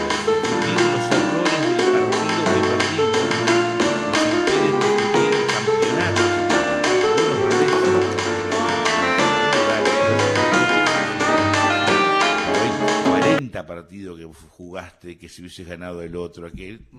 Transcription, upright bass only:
0.00 0.55 D#2 medium
0.60 1.08 A#1 medium
1.11 1.90 D2 medium
1.95 2.42 A1 medium
2.46 3.24 G1 medium
3.30 3.77 A#1 medium
3.80 4.59 C#2 medium
4.64 5.11 C#2 medium
5.15 5.94 C2 medium
5.99 6.46 G2 medium
6.50 7.28 D2 medium
7.34 7.81 A1 medium
7.84 8.62 G1 medium
8.68 9.15 D2 medium
9.18 9.97 C#2 medium
10.02 10.34 G#1 medium
10.36 10.52 A#1 medium
10.52 11.31 C2 medium
11.37 11.84 G2 medium
11.87 12.66 F2 medium
12.71 13.03 C#2 medium
13.04 13.21 B1 medium
13.22 13.39 A#1 medium

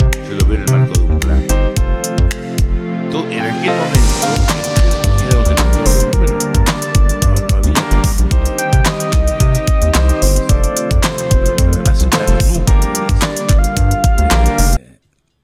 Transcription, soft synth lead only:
4.22 4.51 F5 loud
4.49 5.03 D5 loud
5.04 5.87 D5 loud
5.86 6.15 C5 medium
6.13 6.69 A#4 medium
6.68 7.77 D5 medium
8.58 8.87 G5 loud
8.86 9.40 D#5 loud
9.40 10.24 D#5 loud
10.22 10.51 C5 medium
10.49 11.03 D5 loud
11.04 12.09 C5 medium
13.22 13.60 D5 medium
13.58 14.77 F5 loud

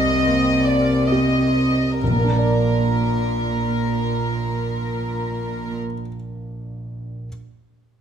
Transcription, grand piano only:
0.00 1.97 C2 soft
0.27 1.65 A#3 soft
1.12 1.98 C4 soft
1.12 1.98 G4 soft
2.04 5.79 A#1 soft
2.11 5.86 A#2 soft
2.18 5.93 A#3 soft
2.24 6.00 D4 soft
2.32 6.07 A#4 soft
2.39 6.14 D5 soft

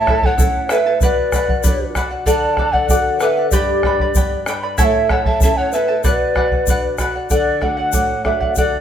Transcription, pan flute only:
0.00 0.27 E5 medium
0.25 0.71 C#5 medium
0.70 1.00 B4 medium
1.01 1.92 B4 medium
2.26 2.72 D5 medium
2.72 3.21 D5 medium
3.19 3.50 B4 medium
3.51 4.42 G4 medium
4.78 5.12 A4 medium
5.10 5.25 C#5 medium
5.25 5.40 E5 medium
5.43 5.59 E5 medium
5.57 5.75 C#5 medium
5.73 6.04 B4 medium
6.05 6.95 B4 medium

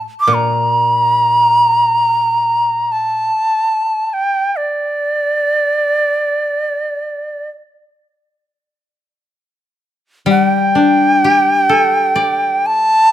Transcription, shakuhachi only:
0.20 0.35 D6 medium
0.34 2.93 A#5 medium
2.92 4.10 A5 medium
4.10 4.58 G5 medium
4.10 4.14 A5 medium
4.56 7.49 D5 medium
10.30 10.42 F#5 medium
10.42 12.68 G5 medium
12.66 13.12 A5 loud

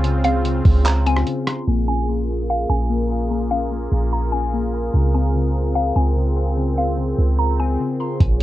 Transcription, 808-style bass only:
0.00 0.61 C#2 loud
0.65 1.24 C#2 loud
1.67 2.65 A#1 loud
2.69 3.88 A#1 loud
3.92 4.90 A#1 loud
4.94 5.92 C#2 loud
5.96 7.14 C#2 loud
7.18 7.77 C#2 loud
8.20 8.42 A#1 loud

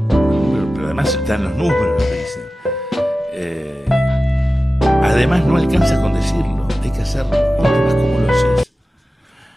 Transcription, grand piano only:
0.00 0.11 G3 soft
0.00 0.11 B3 soft
0.00 0.12 C#4 soft
0.00 0.11 E4 medium
0.00 0.12 C#5 medium
0.12 1.99 D3 soft
0.12 1.99 G3 soft
0.12 1.99 C4 soft
0.12 2.00 E4 medium
0.12 1.02 D5 medium
1.06 1.55 C5 medium
1.60 1.68 A4 soft
1.69 3.52 B4 medium
2.66 2.93 C5 medium
2.97 3.85 D5 medium
3.91 4.79 E5 medium
4.81 7.57 E3 soft
4.81 7.61 A3 soft
4.81 7.64 D4 soft
4.81 7.65 G4 medium
4.86 5.81 G5 medium
5.44 7.64 G3 soft
5.44 7.65 C4 soft
5.44 7.66 E4 soft
5.81 6.69 E5 medium
7.32 7.65 D5 medium
7.59 8.63 E3 soft
7.59 8.63 A3 soft
7.65 8.63 D4 soft
7.65 8.23 C#5 medium
7.69 8.63 G4 medium
8.29 8.63 B4 medium

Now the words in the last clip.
Los números, pero además están los números, lo dicen. Eh, además no alcanza con decirlo, hay que hacerlo. Y el tema es cómo lo haces.